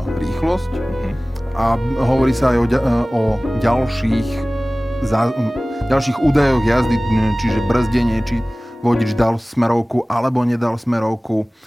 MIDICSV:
0, 0, Header, 1, 5, 480
1, 0, Start_track
1, 0, Tempo, 845070
1, 34, Time_signature, 4, 2, 24, 8
1, 5259, End_track
2, 0, Start_track
2, 0, Title_t, "Flugelhorn"
2, 0, Program_c, 0, 56
2, 42, Note_on_c, 0, 71, 98
2, 495, Note_off_c, 0, 71, 0
2, 522, Note_on_c, 0, 71, 84
2, 613, Note_off_c, 0, 71, 0
2, 764, Note_on_c, 0, 70, 99
2, 1456, Note_off_c, 0, 70, 0
2, 1479, Note_on_c, 0, 70, 99
2, 1960, Note_on_c, 0, 75, 102
2, 1968, Note_off_c, 0, 70, 0
2, 2298, Note_off_c, 0, 75, 0
2, 2443, Note_on_c, 0, 73, 106
2, 2923, Note_on_c, 0, 75, 98
2, 2932, Note_off_c, 0, 73, 0
2, 3164, Note_on_c, 0, 77, 105
2, 3172, Note_off_c, 0, 75, 0
2, 3638, Note_on_c, 0, 82, 118
2, 3647, Note_off_c, 0, 77, 0
2, 5259, Note_off_c, 0, 82, 0
2, 5259, End_track
3, 0, Start_track
3, 0, Title_t, "Upright piano"
3, 0, Program_c, 1, 0
3, 0, Control_c, 1, 64, 127
3, 33, Note_on_c, 1, 59, 72
3, 37, Note_on_c, 1, 63, 64
3, 41, Control_c, 1, 64, 0
3, 41, Note_on_c, 1, 65, 63
3, 45, Note_on_c, 1, 68, 62
3, 47, Note_on_c, 1, 71, 77
3, 141, Control_c, 1, 64, 127
3, 380, Note_off_c, 1, 59, 0
3, 381, Note_off_c, 1, 63, 0
3, 383, Note_off_c, 1, 65, 0
3, 385, Note_off_c, 1, 68, 0
3, 387, Note_off_c, 1, 71, 0
3, 408, Note_on_c, 1, 59, 78
3, 413, Note_on_c, 1, 63, 65
3, 417, Note_on_c, 1, 65, 69
3, 420, Note_on_c, 1, 68, 66
3, 425, Note_on_c, 1, 72, 66
3, 450, Note_off_c, 1, 72, 0
3, 461, Note_on_c, 1, 73, 76
3, 1174, Note_off_c, 1, 59, 0
3, 1176, Note_off_c, 1, 63, 0
3, 1178, Note_off_c, 1, 65, 0
3, 1180, Note_off_c, 1, 68, 0
3, 1200, Note_off_c, 1, 73, 0
3, 1227, Note_on_c, 1, 59, 67
3, 1232, Note_on_c, 1, 63, 62
3, 1235, Note_on_c, 1, 65, 65
3, 1238, Note_on_c, 1, 70, 64
3, 1243, Note_on_c, 1, 73, 79
3, 1902, Note_off_c, 1, 59, 0
3, 1904, Note_off_c, 1, 63, 0
3, 1905, Note_off_c, 1, 65, 0
3, 1907, Note_off_c, 1, 70, 0
3, 1910, Note_off_c, 1, 73, 0
3, 1948, Note_on_c, 1, 61, 76
3, 1952, Note_on_c, 1, 63, 61
3, 1958, Note_on_c, 1, 65, 61
3, 1960, Control_c, 1, 64, 0
3, 1960, Note_on_c, 1, 68, 68
3, 1966, Note_on_c, 1, 70, 79
3, 2049, Control_c, 1, 64, 127
3, 2297, Note_off_c, 1, 61, 0
3, 2299, Note_off_c, 1, 63, 0
3, 2302, Note_off_c, 1, 65, 0
3, 2303, Note_off_c, 1, 68, 0
3, 2306, Note_off_c, 1, 70, 0
3, 2329, Note_on_c, 1, 61, 76
3, 2333, Note_on_c, 1, 63, 72
3, 2336, Note_on_c, 1, 65, 64
3, 2340, Note_on_c, 1, 68, 65
3, 2343, Note_on_c, 1, 73, 81
3, 3094, Note_off_c, 1, 61, 0
3, 3096, Note_off_c, 1, 63, 0
3, 3097, Note_off_c, 1, 65, 0
3, 3100, Note_off_c, 1, 68, 0
3, 3101, Note_off_c, 1, 73, 0
3, 3150, Note_on_c, 1, 61, 67
3, 3153, Note_on_c, 1, 63, 61
3, 3158, Note_on_c, 1, 65, 62
3, 3160, Note_on_c, 1, 68, 63
3, 3165, Note_on_c, 1, 70, 76
3, 3823, Note_off_c, 1, 61, 0
3, 3825, Note_off_c, 1, 63, 0
3, 3827, Note_off_c, 1, 65, 0
3, 3828, Note_off_c, 1, 68, 0
3, 3830, Note_off_c, 1, 70, 0
3, 3868, Note_on_c, 1, 59, 71
3, 3872, Note_on_c, 1, 63, 66
3, 3877, Note_on_c, 1, 65, 62
3, 3880, Note_on_c, 1, 70, 65
3, 3881, Control_c, 1, 64, 0
3, 3883, Note_on_c, 1, 71, 78
3, 3972, Control_c, 1, 64, 127
3, 4217, Note_off_c, 1, 59, 0
3, 4219, Note_off_c, 1, 63, 0
3, 4222, Note_off_c, 1, 65, 0
3, 4223, Note_off_c, 1, 70, 0
3, 4225, Note_off_c, 1, 71, 0
3, 4248, Note_on_c, 1, 59, 91
3, 4250, Note_on_c, 1, 63, 82
3, 4254, Note_on_c, 1, 65, 79
3, 4260, Note_on_c, 1, 70, 80
3, 4262, Note_on_c, 1, 73, 96
3, 5013, Note_off_c, 1, 59, 0
3, 5015, Note_off_c, 1, 63, 0
3, 5016, Note_off_c, 1, 65, 0
3, 5020, Note_off_c, 1, 70, 0
3, 5020, Note_off_c, 1, 73, 0
3, 5072, Note_on_c, 1, 59, 85
3, 5076, Note_on_c, 1, 63, 73
3, 5078, Note_on_c, 1, 65, 76
3, 5084, Note_on_c, 1, 71, 80
3, 5087, Note_on_c, 1, 73, 86
3, 5259, Note_off_c, 1, 59, 0
3, 5259, Note_off_c, 1, 63, 0
3, 5259, Note_off_c, 1, 65, 0
3, 5259, Note_off_c, 1, 71, 0
3, 5259, Note_off_c, 1, 73, 0
3, 5259, End_track
4, 0, Start_track
4, 0, Title_t, "Fingered electric bass"
4, 0, Program_c, 2, 33
4, 40, Note_on_c, 2, 29, 85
4, 1214, Note_off_c, 2, 29, 0
4, 1241, Note_on_c, 2, 34, 97
4, 1456, Note_off_c, 2, 34, 0
4, 1483, Note_on_c, 2, 34, 90
4, 1698, Note_off_c, 2, 34, 0
4, 1861, Note_on_c, 2, 31, 85
4, 1948, Note_off_c, 2, 31, 0
4, 1958, Note_on_c, 2, 30, 91
4, 2893, Note_off_c, 2, 30, 0
4, 3300, Note_on_c, 2, 32, 94
4, 3388, Note_off_c, 2, 32, 0
4, 3542, Note_on_c, 2, 30, 84
4, 3629, Note_off_c, 2, 30, 0
4, 3639, Note_on_c, 2, 30, 90
4, 3855, Note_off_c, 2, 30, 0
4, 3879, Note_on_c, 2, 29, 99
4, 4814, Note_off_c, 2, 29, 0
4, 5216, Note_on_c, 2, 34, 80
4, 5259, Note_off_c, 2, 34, 0
4, 5259, End_track
5, 0, Start_track
5, 0, Title_t, "Muted fingered electric bass strokes"
5, 3155, Note_on_c, 9, 29, 48
5, 3212, Note_off_c, 9, 29, 0
5, 5077, Note_on_c, 9, 29, 46
5, 5133, Note_off_c, 9, 29, 0
5, 5259, End_track
0, 0, End_of_file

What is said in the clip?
rýchlosť, uh-huh a hovorí sa aj o, o ďalších, za, ďalších údajoch jazdy, čiže brzdenie, či vodič dal smerovku alebo nedal smerovku,